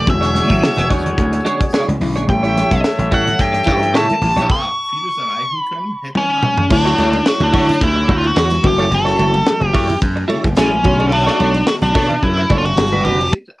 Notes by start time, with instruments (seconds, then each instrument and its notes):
0.06 slap bass E1, fm electric piano D3 F#3 G#3 C#4 E4, horn section F#4 G#4 C#5, muted clean electric guitar stroke, kick, closed hi-hat
0.10 lead electric guitar E5
0.21 clean electric guitar D4 G#4 C#5, snare, closed hi-hat
0.34 clean electric guitar D4 G#4 C#5, snare, closed hi-hat, muted conga, high conga
0.49 slap bass G#1, muted clean electric guitar stroke, kick, closed hi-hat, high conga
0.62 muted clean electric guitar stroke, snare, muted conga
0.77 slap bass E1, muted clean electric guitar stroke, closed hi-hat, low conga
0.90 slap bass E2, clean electric guitar D4 G#4 C#5, kick, closed hi-hat
1.05 muted clean electric guitar stroke, closed hi-hat, low conga
1.18 slap bass D2, kick, closed hi-hat, muted conga
1.33 muted clean electric guitar stroke, closed hi-hat
1.45 clean electric guitar D4 G#4 C#5, closed hi-hat, high conga
1.61 muted clean electric guitar stroke, kick, closed hi-hat
1.73 clean electric guitar D4 G#4 C#5, snare, muted conga
1.88 slap bass C#2, muted clean electric guitar stroke, closed hi-hat, high conga
2.00 slap bass B1, fm electric piano D3 F#3 G#3 C#4 E4, muted clean electric guitar stroke, open hi-hat, muted conga
2.15 slap bass A#1, clean electric guitar D4 G#4 C#5, closed hi-hat, high conga
2.27 slap bass A1, fm electric piano E3 G3 A3 C#4 G4, horn section A4 C#5 E5, lead electric guitar G5, kick, closed hi-hat
2.43 clean electric guitar E4 G4 C#5, closed hi-hat
2.56 clean electric guitar E4 G4 C#5, snare, closed hi-hat, high conga
2.71 slap bass B1, muted clean electric guitar stroke, kick, closed hi-hat, high conga
2.83 muted clean electric guitar stroke, snare, muted conga
2.98 slap bass A1, muted clean electric guitar stroke, closed hi-hat, low conga
3.11 slap bass A2, clean electric guitar E4 G4 C#5, lead electric guitar F#5, kick, closed hi-hat, muted conga
3.26 muted clean electric guitar stroke, closed hi-hat, low conga
3.39 slap bass G2, lead electric guitar G5, kick, closed hi-hat, muted conga
3.54 muted clean electric guitar stroke, closed hi-hat
3.66 slap bass G2, clean electric guitar E4 G4 C#5, kick, closed hi-hat, muted conga, high conga
3.82 muted clean electric guitar stroke, closed hi-hat
3.94 slap bass A2, clean electric guitar E4 G4 C#5, lead electric guitar A5, snare, muted conga
4.09 muted clean electric guitar stroke, closed hi-hat, high conga
4.21 slap bass A1, muted clean electric guitar stroke, open hi-hat, muted conga
4.36 slap bass A#1, clean electric guitar E4 G4 C#5, closed hi-hat, high conga
4.50 lead electric guitar C#6, kick, crash
5.58 lead electric guitar B5
6.15 lead electric guitar C#4, high tom
6.43 mid tom
6.57 floor tom
6.69 slap bass D2, fm electric piano D3 F#3 A3 E4 C#5, lead electric guitar D4, muted clean electric guitar stroke, kick, crash
6.85 clean electric guitar E4 F#4 C#5, snare, ride
6.98 slap bass D2, clean electric guitar E4 F#4 C#5, snare, ride, muted conga, high conga
7.12 muted clean electric guitar stroke, ride, high conga
7.26 lead electric guitar F#4, muted clean electric guitar stroke, snare, ride
7.40 slap bass D2, lead electric guitar D4, muted clean electric guitar stroke, ride, low conga
7.52 slap bass D3, clean electric guitar E4 F#4 C#5, kick, open hi-hat, ride
7.68 muted clean electric guitar stroke, ride, low conga
7.81 slap bass D2, lead electric guitar E4, kick, hi-hat pedal, ride, muted conga
7.96 muted clean electric guitar stroke
8.08 slap bass D2, clean electric guitar E4 F#4 C#5, kick, ride, high conga
8.18 lead electric guitar F4
8.22 muted clean electric guitar stroke, ride
8.27 lead electric guitar F#4
8.36 slap bass E2, clean electric guitar E4 F#4 C#5, snare, ride
8.50 muted clean electric guitar stroke, ride, high conga
8.62 slap bass F#1, fm electric piano E3 F#3 A3 C#4 F#4, muted clean electric guitar stroke, kick, ride, muted conga, low conga
8.67 lead electric guitar G4
8.78 clean electric guitar E4 A4 C#5, ride
8.90 slap bass F#1, lead electric guitar A4, muted clean electric guitar stroke, ride, muted conga
9.05 clean electric guitar E4 A4 C#5, snare, ride
9.17 slap bass F#1, clean electric guitar E4 A4 C#5, ride, muted conga, high conga
9.33 muted clean electric guitar stroke, ride, high conga
9.46 muted clean electric guitar stroke, snare, ride, muted conga
9.60 slap bass F#1, muted clean electric guitar stroke, ride, low conga
9.67 lead electric guitar G4
9.73 slap bass F#2, clean electric guitar E4 A4 C#5, kick, open hi-hat, ride, muted conga
9.89 muted clean electric guitar stroke, ride, low conga
10.01 slap bass F#2, kick, hi-hat pedal, ride, muted conga
10.16 muted clean electric guitar stroke, ride
10.28 clean electric guitar E4 A4 C#5, ride, high conga
10.44 slap bass F#1, muted clean electric guitar stroke, kick, ride
10.56 slap bass A1, fm electric piano E3 F#3 A3 C#4 F#4, lead electric guitar C#4, clean electric guitar E4 A4 C#5, snare, ride, muted conga
10.71 muted clean electric guitar stroke, ride, high conga
10.83 slap bass B1, fm electric piano D3 A3 B3 F#4 C#5, muted clean electric guitar stroke, kick, ride, low conga
10.99 clean electric guitar D4 A4 C#5, ride
11.12 lead electric guitar D4, muted clean electric guitar stroke, ride, muted conga
11.26 clean electric guitar D4 A4 C#5, snare
11.39 slap bass B1, clean electric guitar D4 A4 C#5, ride, high conga
11.54 muted clean electric guitar stroke, ride, high conga
11.67 lead electric guitar F#4, muted clean electric guitar stroke, snare, ride
11.82 slap bass B1, lead electric guitar D4, muted clean electric guitar stroke, low conga
11.95 slap bass B2, clean electric guitar D4 A4 C#5, kick, open hi-hat, ride, muted conga
12.10 muted clean electric guitar stroke, ride, low conga
12.22 slap bass F#2, lead electric guitar E4, kick, hi-hat pedal, ride, muted conga
12.37 muted clean electric guitar stroke, ride
12.50 slap bass F#1, clean electric guitar D4 A4 C#5, kick, ride, muted conga, high conga
12.58 lead electric guitar F4
12.65 lead electric guitar F#4, muted clean electric guitar stroke, ride
12.77 slap bass G1, fm electric piano D3 F#3 G3 B3 F#4, muted clean electric guitar stroke, snare, ride, muted conga
12.93 clean electric guitar D4 F#4 B4, ride, high conga
13.05 slap bass F1, clean electric guitar D4 F#4 B4, lead electric guitar G4, ride, low conga
13.20 muted clean electric guitar stroke, ride
13.31 fm electric piano D3